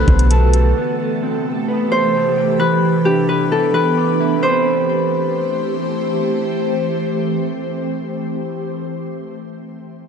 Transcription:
Already playing: ambient pad D3 A3 B3 F#4 A4, clean electric guitar D4, harp A4 B4, downlifter
0.08 808-style bass B1, clean electric guitar B3, kick, closed hi-hat
0.19 closed hi-hat
0.31 clean electric guitar A5, closed hi-hat
0.54 clean electric guitar A4, closed hi-hat
0.76 ambient pad C3 E3 A3 G4, clean electric guitar B3
0.99 clean electric guitar B3
1.23 clean electric guitar C4
1.68 clean electric guitar B4
1.91 clean electric guitar A3, harp C5
2.14 clean electric guitar C5
2.37 clean electric guitar G4
2.59 clean electric guitar E3, ambient pad B3 D4 B4, harp B4
2.83 clean electric guitar E3
3.05 clean electric guitar D4, harp G4
3.29 harp B4
3.51 clean electric guitar E3, harp A4
3.73 clean electric guitar E3, harp B4
3.97 clean electric guitar D6
4.20 clean electric guitar E4
4.37 clean electric guitar C4 G4
4.42 ambient pad E3 A3 C4 G4 C5, clean electric guitar A4, harp C5
4.49 clean electric guitar B5

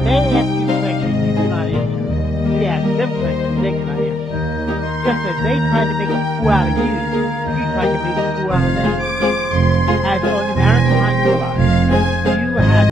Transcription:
Already playing: harp D#4 D#5
0.00 double bass section C2, cello section C3, harp C3, french horn section G3 D#4, violin section G5
0.16 harp C4
0.31 viola section G3 C4, harp D#4, violin section D#4 C5
0.50 harp G4
0.68 viola section G3 C4, violin section D#4 C5 F5, harp D#5
0.86 harp G4
1.02 double bass section G#1, harp G#2, cello section G#2, french horn section G#3 C4, violin section D#5
1.19 harp D#3
1.36 viola section G#3 D#4, harp D#4, violin section G#4 C5
1.55 harp G#4
1.72 double bass section A#1, cello section A#2, harp A#2, viola section G#3 A#3, french horn section A#3, violin section F4 A#4 D5
1.91 harp A#3 A#4
2.08 double bass section D#2, cello section D#2, harp D#3, french horn section G3 A#3, violin section D#5
2.27 harp G3
2.45 viola section G3 A#3, violin section G4, harp A#4
2.65 harp G4
2.84 viola section G3 A#3, violin section A#4, harp A#5
3.02 harp A#4
3.21 double bass section D#2, cello section D#2, harp D#3, violin section C5
3.38 harp G3
3.57 viola section G3 A#3, harp A#4, violin section A#4
3.78 harp G4
3.96 viola section G3 A#3, harp A#5
4.15 harp A#4, violin section D5
4.32 cello section D#2, double bass section D#2, harp D#3, cor anglais A#4, violin section D#5, flute G6
4.49 harp A#3
4.67 french horn section G3 A#3, viola section A#3 D#4, harp G4, violin section G4 A#4
4.86 harp A#4, violin section C6
5.04 french horn section G3 A#3, viola section A#3 D#4, harp G4, violin section G4 A#4
5.22 harp A#4
5.38 double bass section D#2, cello section D#2, harp D#3, violin section A#5
5.56 harp A#3
5.72 french horn section G3 A#3, viola section A#3 D#4, harp G4, violin section G4 A#4
5.91 harp A#4
6.06 french horn section G3 A#3, viola section A#3 D#4, harp G4, violin section G4 A#4 G5
6.27 harp A#4
6.42 cello section D2, double bass section D2, harp D3, cor anglais A#4, violin section G5, flute G#6
6.59 harp A#3
6.76 french horn section G#3 A#3, viola section A#3 G#4, harp G#4, violin section A#4 F5
6.95 harp A#4
7.12 french horn section G#3 A#3, viola section A#3 G#4, harp G#4, violin section A#4
7.30 harp A#4
7.47 cello section D#2, double bass section D#2, harp D#3, violin section D#5, flute G6
7.64 harp D#4
7.81 french horn section G3 A#3, viola section G3 G4, harp G4, violin section A#4 D#5 G5
8.00 harp D#5
8.16 french horn section G3 A#3, viola section G3 G4, harp G4, violin section A#4 D#5
8.34 harp A#4, violin section D#5
8.50 double bass section F1, cello section F2, harp F3, cor anglais C5, violin section F5, flute G#6
8.67 harp C4
8.83 french horn section G#3 C4, viola section G#3 F4, violin section G#4 C5, harp G#4
9.02 harp C5, violin section D6
9.20 french horn section G#3 C4, viola section G#3 F4, harp G#4, violin section G#4 C5
9.37 harp C4
9.53 double bass section F1, cello section F2, harp F3, violin section C6
9.69 harp G#3
9.87 french horn section G#3 C4, viola section G#3 F4, violin section G#4 C5, harp G#4
10.05 harp C5
10.22 viola section G#3 F4, french horn section G#3 C4, harp G#4, violin section G#4 C5 G#5
10.39 harp C4
10.55 double bass section E1, cello section E2, harp E3, cor anglais C5, violin section G#5, flute A#6
10.72 harp C4
10.89 viola section G3 C4, french horn section A#3 C4, harp G4, violin section A#4 C5 G5
11.06 harp C5
11.24 viola section G3 C4, french horn section A#3 C4, harp G4, violin section A#4 C5
11.41 harp A#4
11.56 double bass section F1, cello section F2, harp F3, violin section F5, flute G#6
11.73 harp C4
11.89 french horn section G#3 C4, viola section G#3 C4, harp G#4, violin section G#4 C5 G#5
12.08 harp C5
12.24 french horn section G#3 C4, viola section G#3 C4, harp G#4, violin section G#4 C5 F5
12.42 harp C4
12.58 double bass section G#1, timpani G#2, cello section G#2, harp G#2, cor anglais C5, violin section D#5
12.76 harp G#3

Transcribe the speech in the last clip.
they ask you questions you cannot answer, you ask them questions they cannot answer. Just as they tried to make a fool out of you, you try to make a fool out of them. As only a matter of time you realize you have